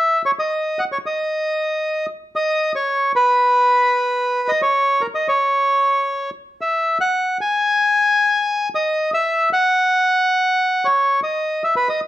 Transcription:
Already playing: E5
0.26 C#5
0.39 D#5
0.79 F#5
0.92 C#5
1.06 D#5
2.36 D#5
2.75 C#5
3.16 B4
4.48 D#5
4.62 C#5
5.01 A#4
5.15 D#5
5.28 C#5
6.61 E5
7.01 F#5
7.41 G#5
8.75 D#5
9.14 E5
9.53 F#5
10.85 C#5
11.23 D#5
11.64 E5
11.76 B4
11.89 D#5

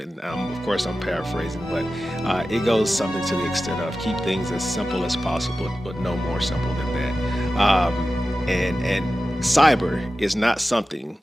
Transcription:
0.28 B1 B2 B3 B4 F#5 D6
0.40 D4
0.50 F#4 D5 B5
0.63 B4
0.73 B1 B2 F#3 F#4 B4 F#5 D6
0.85 B5
0.96 D5 F#5 B5
1.07 D5
1.16 B1 B2 D3 D4 F#4 B4 F#5 D6
1.29 F#3
1.39 D4 D5 B5
1.52 F#3
1.62 E1 E2 E3 E4 B4 G5 E6
1.75 B3
1.84 G4 E5 B5
1.97 B4
2.06 E1 E2 B4 G5 E6
2.18 B5
2.27 F#3 F#4 E5 G5 B5
2.40 B4
2.50 E1 E2 G3 G4 B4 G5 E6
2.62 B2
2.72 B3 E5 B5
2.85 B2
2.94 F#1 F#2 C#4 C#5 F#5 A#5
3.07 F#3
3.18 F#4
3.30 A#4
3.42 F#5
3.53 A#5
3.64 B3 B4 F#5
3.76 F#4
3.87 A#1 A#2 F#3 A#3 A#4 C#5 F#5 A#5
4.00 C#3
4.13 F#3
4.25 C#3
4.35 B1 B2 B3 B4 D5 F#5 B5
4.50 F#3
4.62 F#4
4.75 D5
4.88 F#5 E6
5.01 D6
5.14 F#5 D6
5.28 F#4
5.40 F#3 C#6
5.54 B3
5.68 F#3 B5
5.81 B3
5.95 B1 B2 B3 B4 D5 B5
6.02 B2 F#3
6.09 B2 B3
6.16 B2 F#4
6.23 B2 D5
6.30 B2 F#5
6.41 B2
6.48 B2
6.56 B2
6.64 B2
6.72 B2
6.79 B2
6.87 B2
6.94 B2
7.01 B2
7.09 B2
7.16 B2
7.23 B2
7.31 B2
7.38 B2
7.47 B2
7.54 B2
7.62 B2
7.69 B2
7.77 B2
7.85 B2
7.94 B2
8.01 B2
8.09 B2
8.17 B2
8.25 B2
8.32 B2
8.39 B2
8.47 B2
8.54 B2
8.62 B2
8.70 B2
8.77 B2
8.85 B2
8.93 B2
9.00 B2
9.09 B2
9.16 B2
9.24 B2
9.32 B2
9.39 B2
9.46 B2
9.54 B2
9.61 B2
9.69 B2
9.77 B2
9.84 B2
9.92 B2

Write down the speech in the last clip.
and um, of course I'm paraphrasing, but uh, it goes something to the extent of keep things as simple as possible, but no more simple than that. Um, and and cyber is not something